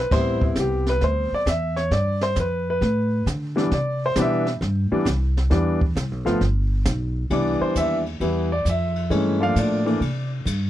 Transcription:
0.00 B4
0.11 A1 G3 B3 C4 E4 C5, brush sweep, kick, snare, crash
0.42 E4, kick
0.56 C2 G4, kick, snare, hi-hat pedal
0.86 B4, snare
1.01 D2 C5, brush sweep, kick, snare
1.32 D5, muted upright bass stroke
1.46 E2 E5, kick, snare, hi-hat pedal
1.76 C#5, snare
1.91 G2 D5, brush sweep, kick, snare
2.21 C5, snare
2.36 F2, kick, snare, hi-hat pedal
2.40 B4
2.70 B4
2.81 A2, brush sweep, kick, snare
3.26 D3, kick, snare, hi-hat pedal
3.56 E3 G3 B3 D4, snare
3.71 C3 D5, brush sweep, kick, snare
4.06 C5
4.16 B2 E3 G3 B3 D4, kick, snare, hi-hat pedal
4.22 E5
4.46 snare
4.61 G2, brush sweep, kick, snare
4.91 E3 G3 B3 D4, muted upright bass stroke
5.05 C2, kick, snare, hi-hat pedal
5.37 snare
5.50 E2 E3 G3 B3 D4, brush sweep, kick, snare
5.81 kick
5.95 C2, kick, snare, hi-hat pedal
6.11 B1
6.25 G1 F3 A3 B3 F4, snare
6.41 G1, brush sweep, kick, snare
6.85 B1, kick, snare, hi-hat pedal
7.30 C2 E3 G3 B3 D4 D5, kick, ride
7.61 C5, muted upright bass stroke
7.75 D#2 E5, kick, hi-hat pedal, ride
8.06 ride
8.20 E2 E3 G3 B3 E4, kick, ride
8.52 D5
8.65 F2, kick, hi-hat pedal, ride
8.69 E5
8.96 ride
9.10 G2 E3 G#3 A3 C#4, kick, ride
9.40 F3 A3 A#3 D4 F5
9.56 A2 D5, kick, hi-hat pedal, ride
9.85 E3 A3 A#3 D4, ride
10.01 C3, kick, ride
10.45 G2, kick, hi-hat pedal, ride

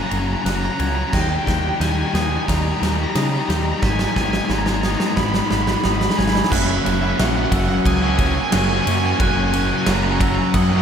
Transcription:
Already playing: F#2 A#3 C#4 F#6
0.03 F#2 C#3 A#5
0.10 F#1 F#2 C#3 F#3 A#5, ride
0.18 F#2 C#3 A#5
0.26 F#2 C#3 A#5
0.33 F#2 C#3 A#5
0.42 F#1 F#2 C#3 C#4 A#5 F#6
0.46 A#5, snare, ride
0.51 F#2 C#3
0.56 F#2 C#3 A#5
0.64 F#2 C#3 A#5
0.72 F#2 C#3 A#5
0.79 C#2 F#2 C#3 F#4 A#5 G#6, ride
0.88 F#2 C#3 A#5
0.95 F#2 C#3 A#5
1.02 F#2 A#5
1.06 C#3 A#5
1.12 D#2 D#3 G3 G5 A#6, kick, snare, crash
1.21 D#3 G3 G5
1.29 D#3 G3 G5
1.35 D#3 G3 G5
1.44 D#2 D#3 G3 A#3 G5, kick
1.48 D#3, snare, ride
1.52 G3 G5
1.59 D#3 G3 G5
1.68 D#3 G3 G5
1.75 D#3 G3
1.80 D#2 D#3 G3 G#5 G6, snare, ride
1.90 D#3 G3 G#5
1.98 D#3 G3 G#5
2.05 D#3 G3 G#5
2.12 D#2 D#3 G3 A#3 G#5 D#6, snare, ride
2.21 D#3 G3 G#5
2.28 D#3 G3 G#5
2.36 D#3 G3 G#5
2.44 D#3 G3
2.48 D#2 D#4 A#5, kick, snare, ride
2.52 D#3 G3 A#5
2.59 D#3 G3 A#5
2.66 D#3 G3
2.72 D#3 A#5
2.76 G3 A#5
2.82 D#2 D#3 G3, snare, ride
2.87 D#3 G3 A#5
2.94 D#3 A#5
2.99 G3 A#5
3.06 D#3 G3 A#5
3.13 C#3 D#3 G3 D#4 D#6, snare, ride
3.18 D#3 G3 A#5
3.26 D#3 A#5
3.30 G3 A#5
3.36 D#3 G3
3.41 D#3 G3 A#5
3.49 D#2 D#3 G3 G4 A#5 G6, snare, ride
3.56 D#3 G3 A#5
3.64 D#3 A#5
3.69 G3 A#5
3.75 D#3 G3
3.79 G#1 G#2 D#3 A#5 B6, kick, snare
3.84 G#5
3.90 G#2 D#3 G#5
3.98 G#2 D#3 G#5, snare
4.06 G#2 D#3 G#5
4.13 G#2 D#3 B3 G#5, kick, snare
4.17 G#1
4.22 G#2 D#3 G#5
4.29 G#2 D#3 G#5
4.33 G#2 D#3, snare
4.37 G#5
4.44 G#2 D#3 G#5
4.49 G#1 G#2 D#3 G#3 A#5 G#6, snare
4.58 G#2 D#3 A#5
4.66 G#2 D#3 A#5, snare
4.74 G#2 D#3 A#5
4.82 G#2 D#3 B3 A#5 D#6, snare
4.90 G#2 D#3 A#5
4.98 G#2 D#3 A#5, snare
5.06 G#2 D#3 A#5
5.13 G#2 D#3 D#4 B5, kick, snare
5.17 G#1 D#3
5.22 G#2 B5
5.29 G#2 D#3 B5
5.34 G#2 D#3, snare
5.39 B5
5.43 G#2 D#3 B5
5.50 G#1 G#2 D#3 G#3, snare
5.55 G#2 B5
5.60 D#3 B5
5.67 G#2 D#3 B5, snare
5.75 G#2 D#3 B5
5.82 G#1 G#2 D#3 D#4 B5 D#6, snare
5.91 G#2 D#3 B5
5.98 G#2 D#3 B5, snare
6.05 G#2 D#3
6.09 B5, snare
6.14 G#2 D#3 G#4 B5
6.18 G#1 G#2 D#3 G#6, snare
6.24 B5, snare
6.28 G#2 D#3 B5
6.35 G#2 D#3, snare
6.39 B5
6.44 G#2 D#3, snare
6.51 F#1 F#2 C#3 F#3 A#3 C#4 F#4 E5 F#6, kick, crash
6.62 E5
6.70 E5
6.78 E5
6.83 F#1 F#3 A#3 C#4 F#4 E5, ride
6.93 E5
7.01 F#3 A#3 C#4 F#4 E5
7.09 E5
7.17 A#1 F#2 C#3 F#3 A#3 C#4 F#4 F#5, snare, ride
7.28 F#5
7.35 F#5
7.43 F#5
7.52 F#1 F#3 A#3 C#4 F#4 F#5 E6, kick, ride
7.60 F#5
7.68 F#3 A#3 C#4 F#4 F#5, muted distorted electric guitar stroke
7.74 F#5
7.86 C#2 G#5 D#6, kick, ride
7.94 G#5
8.01 F#3 A#3 C#4 F#4 G#5
8.09 G#5
8.17 C#3 F#3 A#3 C#4 F#4 G#5, kick, ride
8.25 G#5
8.33 F#3 A#3 C#4 F#4 G#5, muted distorted electric guitar stroke
8.41 G#5
8.48 F#2 G#5
8.52 F#1 C#3 F#3 A#3 C#4 F#4 C#6, snare, ride
8.57 G#5
8.65 C#4 F#4 G#5
8.69 F#3 A#3 G#5
8.80 G#5
8.84 F#2 C#3 F#3 A#3 C#4 F#4 G#5 C#6, ride
8.96 G#5
9.01 F#3 A#3 C#4 G#5
9.11 G#5
9.19 F#1 F#2 C#3 F#3 A#3 C#4 F#4 G#5 F#6, kick, ride
9.28 G#5
9.37 G#5
9.43 G#5
9.52 F#3 A#3 C#4 F#4 G#5, ride
9.58 G#5
9.67 C#4 F#4 G#5
9.71 F#3 A#3 G#5
9.83 G#5, snare, ride
9.87 F#1 F#2 C#3 F#3 A#3 C#4 F#4 A#5
9.94 A#5
10.03 A#5
10.11 A#5
10.19 F#3 A#3 C#4 F#4 A#5 E6, kick, ride
10.27 A#5
10.35 F#3 A#3 C#4 F#4 A#5, muted distorted electric guitar stroke
10.42 A#5
10.54 F#2 F#5 D#6, kick, ride
10.62 F#5
10.70 F#3 A#3 C#4 F#4 F#5
10.77 F#5

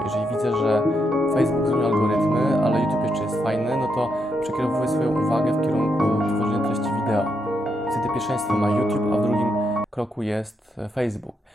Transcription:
Already playing: A2 E3 C#4 G#4 D#5 G#5 C#6
0.13 D#5
0.33 G#4
0.53 C#6
0.60 C#4
0.72 D#5
0.85 E3
0.93 G#4
1.12 C#4 C#6
1.32 D#5
1.39 E3
1.52 G#4
1.65 C#4
1.73 C#6
1.93 G#2 C6
2.12 D#5
2.18 D#3
2.31 C6
2.45 C4
2.52 D#5
2.73 A#5
2.92 D#5
3.11 C6
3.32 A#4
3.50 D#5
3.71 A#5
3.90 C6
4.11 D#5
4.32 A#4
4.53 C6
4.59 C4
4.73 D#5
4.88 D#3
4.94 A#4
5.15 C4 C6
5.38 D#5
5.44 D#3
5.58 A#4
5.71 C4
5.79 C6
6.00 G#2 C#6
6.20 F5
6.29 G#3
6.42 C#6
6.57 C#4
6.64 F5
6.85 A#5
7.06 F5
7.26 C#6
7.46 A#4
7.66 F5
7.87 A#5
8.09 C#6
8.30 F5
8.49 G#2 C#6
8.70 D#5
8.78 G#3
8.92 C#6
9.06 D#4
9.13 D#5
9.33 A#5
9.54 D#5
9.76 C#6

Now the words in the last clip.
Jeżeli widzę, że Facebook zmienił algorytmy, ale YouTube jeszcze jest fajny, no to przekierowuję swoją uwagę w kierunku tworzenia treści wideo. Wtedy pierwszeństwo ma YouTube, a w drugim kroku jest e, Facebook.